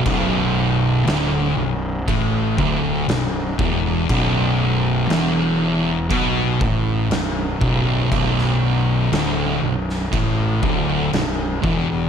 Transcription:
<<
  \new Staff \with { instrumentName = "Distorted electric guitar" } { \clef bass \time 4/4 \key b \minor \tempo 4 = 60 b,,4 d,8 b,,8 a,8 d,8 b,,8 e,8 | b,,4 e,4 b,8 a,8 b,,8 b,,8 | b,,4 d,8 b,,8 a,8 d,8 b,,8 e,8 | }
  \new Staff \with { instrumentName = "Distorted electric guitar" } { \clef bass \time 4/4 \key b \minor b,,4 d,8 b,,8 a,8 d,8 b,,8 e,8 | b,,4 e,4 b,8 a,8 b,,8 b,,8 | b,,4 d,8 b,,8 a,8 d,8 b,,8 e,8 | }
  \new Staff \with { instrumentName = "Fingered electric bass" } { \clef bass \time 4/4 \key b \minor b,,,4 d,,8 b,,,8 a,,8 d,,8 b,,,8 e,,8 | b,,,4 e,,4 b,,8 a,,8 b,,,8 b,,,8 | b,,,4 d,,8 b,,,8 a,,8 d,,8 b,,,8 e,,8 | }
  \new DrumStaff \with { instrumentName = "Drums" } \drummode { \time 4/4 <cymc bd>4 <cymc sn>4 <cymc bd>8 bd8 <cymc sn>8 bd8 | <cymc bd>4 <cymc sn>4 <cymc bd>8 bd8 <cymc sn>8 bd8 | <cymc bd>16 sn8. <cymc sn>8. sn16 <cymc bd>8 bd8 <cymc sn>8 bd8 | }
>>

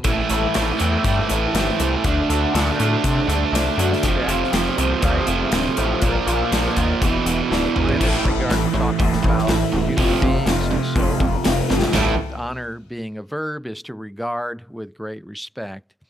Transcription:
<<
  \new Staff \with { instrumentName = "Clean electric guitar" } { \time 4/4 \key a \phrygian \tempo 4 = 121 a,8 e'8 c'8 e'8 a8 e8 c'8 e'8 | d8 fis'8 d'8 fis'8 a8 d8 d'8 fis'8 | f,8 f'8 c'8 f'8 a8 f8 c'8 f'8 | bes,8 f'8 d'8 f'8 e,8 e8 d'8 e'8 |
\key a \minor <a, e a c' e'>8 <a c' e'>8 <e a c' e'>8 <a c' e'>8 <a, e a c' e'>4 <e a c' e'>8 <a c' e'>8 | <f, c f a c' f'>8 <f a c' f'>8 <f a c' f'>8 <f a c' f'>8 <f, c f a c' f'>4 <f a c' f'>8 <f a c' f'>8 | <a, e a c' e'>8 r2. r8 | }
  \new Staff \with { instrumentName = "Overdriven electric guitar" } { \clef bass \time 4/4 \key a \phrygian <a, e a>8 <a, e a>8 <a, e a>8 <a, e a>8 <a, e a>8 <a, e a>8 <a, e a>8 <a, e a>8 | <d a d'>8 <d a d'>8 <d a d'>8 <d a d'>8 <d a d'>8 <d a d'>8 <d a d'>8 <d a d'>8 | <f, c f>8 <f, c f>8 <f, c f>8 <f, c f>8 <f, c f>8 <f, c f>8 <f, c f>8 <f, c f>8 | <bes, f bes>8 <bes, f bes>8 <bes, f bes>8 <bes, f bes>8 <e, b, e>8 <e, b, e>8 <e, b, e>8 <e, b, e>8 |
\key a \minor <a, e a>8 <a, e>8 <a, e>8 <a, e>8 <a, e>8 <a, e>8 <a, e>8 <a, e>8 | <f, c f>8 <f, c>8 <f, c>8 <f, c>8 <f, c>8 <f, c>8 <f, c>8 <f, c>8 | <a, e a>8 r2. r8 | }
  \new Staff \with { instrumentName = "Analog synth bass" } { \clef bass \time 4/4 \key a \phrygian a,,8 a,,8 a,,8 e,8 g,8 a,,8 g,,8 c,8 | d,8 d,8 d,8 a,8 c8 d,8 c,8 fis,8 | f,,8 f,,8 f,,8 c,8 d,8 f,,8 d,,8 a,,8 | bes,,8 bes,,8 bes,,8 dis,8 e,,8 e,,8 d,,8 gis,,8 |
\key a \minor a,,8 a,,8 a,,8 a,,8 e,,8 a,,8 a,,8 e,,8 | f,,8 f,,8 f,,4 f,,8 f,,8 f,,8 g,,8 | a,,8 r2. r8 | }
  \new DrumStaff \with { instrumentName = "Drums" } \drummode { \time 4/4 <hh bd>8 hh8 <hh sn>8 hh8 <hh bd>8 hh8 <hh sn>8 hh8 | <hh bd>8 hh8 <hh sn>8 hh8 <hh bd>8 hh8 <hh sn>8 hh16 sn16 | <hh bd>8 hh8 <hh sn>8 hh8 <hh bd>8 hh8 <hh sn>8 hh8 | <hh bd>8 hh8 <hh sn>8 <hh bd>8 <hh bd>8 hh8 sn8 toml16 tomfh16 |
<cymc bd>8 bd8 <hho sn>4 <hho bd>16 sn16 bd16 sn16 <hho sn>4 | <hho bd>8 bd8 <hho sn>4 <hho bd>8 bd8 <hho sn>8 sn16 sn16 | <cymc sn tomfh>4 r4 r4 r4 | }
>>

